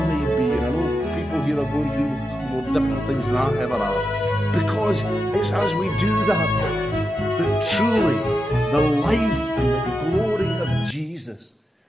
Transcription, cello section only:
Already playing: F#3
0.49 B3
1.02 G#3
1.56 A3
2.65 A2
3.19 A2
3.73 G#2
4.27 G#2
4.80 A2
5.33 G#2
5.87 A2
6.40 A2
6.92 G#2
7.18 G#2
7.45 G#2
7.71 G#2
7.98 A2
8.25 A2
8.51 B2
8.77 B2
9.04 C#3
9.30 C#3
9.57 B2
9.85 B2
10.12 E2
10.40 E2 F#3
10.67 E2 G#3

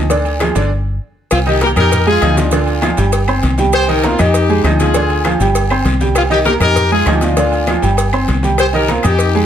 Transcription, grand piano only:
0.10 D3 D4 D5
0.40 F3 F4 G#4
0.56 D3 D4 D5
1.46 D#3 D#4 D#5
1.62 A#3 A#4 A#5
1.76 D#4 D#5 D#6
2.07 G#3 G#4 G#5
2.22 F3 D#4 D#5
2.53 D3 D4 D5
2.83 F3 F4 F5
2.98 G3 G4 G5
3.28 C4 C5 C6
3.59 G3 G4 G5
3.88 D#3 D#4 D#5
4.04 A#3 A#4 A#5
4.19 D#4 D#5 D#6
4.49 G#3 G#4 G#5
4.65 F3 D#4 D#5
4.96 D3 D4 D5
5.26 F3 F4 F5
5.41 G3 G4 G5
5.71 C4 C5 C6
6.01 G3 G4 G5
6.30 D#3 D#4 D#5
6.46 A#3 A#4 A#5
6.62 D#4 D#5 D#6
6.91 G#3 G#4 G#5
7.07 F3 D#4 D#5
7.38 D3 D4 D5
7.68 F3 F4 F5
7.82 G3 G4 G5
8.13 C4 C5 C6
8.43 G3 G4 G5
8.73 D#3 D#4 D#5
8.89 A#3 A#4 A#5
9.04 D#4 D#5 D#6
9.35 G#3 G#4 G#5

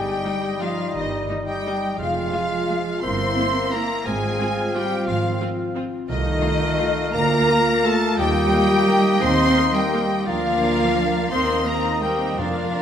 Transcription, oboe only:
Already playing: D#5
1.99 F5
3.02 E5
4.06 F5
6.09 F5
8.19 D#5
10.26 D5
11.32 D#5
12.39 D5
12.75 D5

